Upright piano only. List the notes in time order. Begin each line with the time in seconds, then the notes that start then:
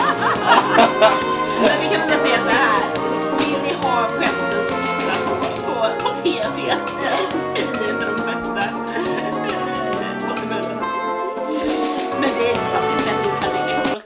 0.04 A#3 C#4 F4 A#4
0.34 C3 C4 D#4 F#4 G#4
0.68 C4 D#4 F#4 A#4
0.89 C4 D#4 F#4 G#4
1.20 C4 D#4 F#4 A#4
1.55 C4 D#4 F#4 A#4
1.78 C4 D#4 F#4 A#4
2.08 D#3 C#4 D#4 G4 A#4
2.43 C#4 D#4 G4 C#5
2.65 C#4 D#4 G4 C#5
2.95 C#4 D#4 G4 A#4
3.30 C#4 D#4 G4 A#4
3.52 C#4 D#4 G4 C#5
3.82 A#3 C#4 F4 A#4
4.16 A#3 C#4 F4 G#4
4.38 A#3 C#4 F4 A#4
4.69 A3 C4 F4 A4
5.04 A3 C4 F4 C5
5.26 A3 C4 F4 C5
5.56 A#2 A#3 C#4 F4 G#4
5.82 A#3 C#4 F4 A#4
6.13 A#3 C#4 F4 A#4
6.44 C#3 C#4 D4 F4 B4
6.69 C#4 D4 F4 B4
7.00 C#4 D4 F4 D5
7.30 C#4 D#4 F#4 A#4
7.57 C#4 D#4 F#4 C5
7.87 C#4 D#4 F#4 C#5
8.17 A#2 D4 F4 G#4 A#4
8.44 D4 F4 G#4 A#4
8.74 D4 F4 G#4 A#4
9.05 D#3 C#4 D#4 F#4 A#4
9.30 C#4 D#4 F#4 C5
9.61 C#4 D#4 F#4 C5
9.92 C3 A#3 D4 E4 A4
10.19 A#3 D4 E4 A4
10.49 A#3 D4 E4 A4
10.80 A3 C4 F4 A4
11.06 A3 C4 F4 A4
11.36 A3 C4 F4 C5
11.66 A#3 C#4 E4 F#4
11.93 A#3 C#4 E4 F#4
12.23 A#3 C#4 E4 F#4
12.54 B2 A3 B3 D4 F#4 A4
12.89 A3 B3 D4 F#4 A4
13.10 A3 B3 D4 F#4 A4
13.41 D3 C4 D4 D#4 F#4 A4
13.76 C4 D4 D#4 F#4 C5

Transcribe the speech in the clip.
Men vi kan väl bara säga så här. Vill ni ha skämten så titta på, på, på TFS. Vi är inte de bästa eh, återberättarna. Men det är ju fantastiskt sen nu här nu efteråt